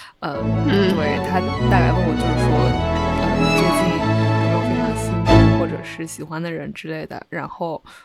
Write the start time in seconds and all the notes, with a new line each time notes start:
0.33 A1 A2 A3 E4 C#5
0.44 C#4 A4 E5
0.54 A3 E4 C#5 F#5
0.66 C#4 A4 E5
0.74 A3 E4 C#5 E5
0.85 C#4 A4 E5
0.95 F#1 F#2 A3 F#4 C#5 B5
1.06 C#4 A4 F#5
1.15 A3 F#4 C#5 A5
1.26 C#4 A4 F#5
1.35 A3 F#4 C#5 C#6
1.47 C#4 A4 F#5
1.54 B1 B2 A3 B4 D#5 B5
1.58 F#4
1.68 B3 D#4 A4 F#5
1.78 A3 F#4 B4 D#5
1.88 B3 D#4 A4 F#5
1.94 A3 B4 D#5 A5
1.98 F#4
2.08 B3 D#4 A4 F#5
2.16 B1 B2 A3 F#4 B4 D#5 F#5
2.27 B3 D#4 A4 F#5
2.36 A3 F#4 B4 D#5 G#5
2.47 B3 D#4 A4 F#5
2.56 A3 F#4 B4 D#5 F#5
2.67 B3 D#4 A4 F#5
2.76 E1 E2 C#4 E4 A4 E5
2.95 B5
3.17 A5
3.38 D4 E4 G#4 E5 E6
3.58 C#6
3.79 B5
4.00 A1 A2 C#4 E4 A4 E5 A5
4.65 B3
4.85 A3
5.07 E4
5.28 A1 A2 C#4 E4 A4 E5 A5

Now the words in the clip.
嗯，对他大概问我就是说，嗯，你最近有没有非常心动或者是喜欢的人之类的，然后